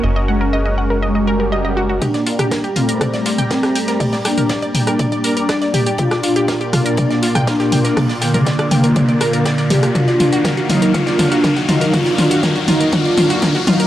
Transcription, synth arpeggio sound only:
\new Staff \with { instrumentName = "Synth arpeggio sound" } { \time 4/4 \key g \minor \tempo 4 = 121 ees''16 ees''16 fis''16 ais'16 ees''16 ees''16 fis''16 ais'16 ees''16 ees''16 ais'16 ais'16 ees''16 ees''16 fis'16 fis'16 | g'16 d''16 f'16 g'16 bes'16 g'16 f'16 bes'16 d''16 d''16 f'16 g''16 bes'16 g'16 g''16 bes'16 | d''16 d''16 g''16 bes'16 d''16 d''16 g''16 bes'16 d''16 d''16 bes'16 bes'16 d''16 d''16 g'16 g'16 | g'16 d''16 f'16 g'16 bes'16 g'16 f'16 bes'16 d''16 d''16 f'16 g''16 bes'16 g'16 g''16 bes'16 |
d''16 d''16 g''16 bes'16 d''16 d''16 g''16 bes'16 d''16 d''16 bes'16 bes'16 d''16 d''16 g'16 g'16 | ges'16 d''16 f'16 ges'16 bes'16 ges'16 f'16 bes'16 ges'16 d''16 f'16 ges'16 bes'16 ges'16 f'16 bes'16 | ges'16 d''16 f'16 ges'16 bes'16 ges'16 f'16 bes'16 ges'16 d''16 f'16 ges'16 bes'16 ges'16 f'16 bes'16 | }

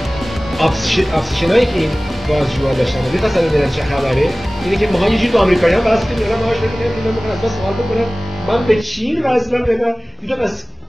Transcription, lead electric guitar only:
\new Staff \with { instrumentName = "Lead electric guitar" } { \time 4/4 \key g \lydian \tempo 4 = 190 cis''2. r4 | r8 d''8 f''8 d''8 bes'8 d''8 f''8 d''8 | bes'8 d''8 f''8 d''8 bes'8 b'4 r8 | r8 d'''8 bes''8 g''8 bes''8 g''8 f''8 d''8 |
f''8 d''8 d''2. | r1 | r1 | }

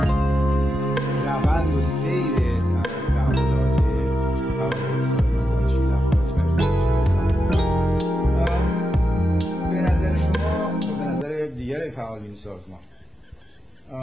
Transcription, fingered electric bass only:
\new Staff \with { instrumentName = "Fingered electric bass" } { \clef bass \time 4/4 \key f \minor \tempo 4 = 64 des,8. r8. ees,8 r8 f,8 r16 des,16 c,8~ | c,8. r8. bes,,8 c,8 r16 e,16 ges,,16 ces,16 ges,,8 | f,,8 r16 c,8 r16 bes,,16 f,16 r8 ees,8. r8. | }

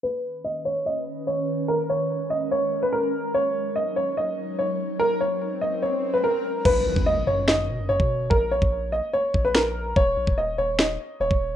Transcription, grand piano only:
\new Staff \with { instrumentName = "Grand piano" } { \time 4/4 \key ces \lydian \tempo 4 = 145 b'4 dis''8 cis''8 dis''4 cis''4 | bes'8 des''4 ees''8 des''8. ces''16 bes'4 | des''4 ees''8 des''8 ees''4 des''4 | bes'8 des''4 ees''8 des''8. ces''16 bes'4 |
b'4 dis''8 cis''8 dis''4 cis''4 | bes'8 des''4 ees''8 des''8. ces''16 bes'4 | des''4 ees''8 des''8 ees''4 des''4 | }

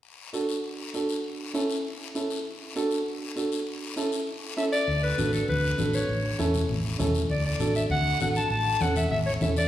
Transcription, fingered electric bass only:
\new Staff \with { instrumentName = "Fingered electric bass" } { \clef bass \time 4/4 \key d \major \tempo 4 = 198 r1 | r1 | r1 | r1 |
d,4 a,,4 d,4 a,,4 | a,,4 e,4 a,,4 e,4 | d,4 a,,4 d,4 a,,4 | a,,4 e,4 a,,4 e,4 | }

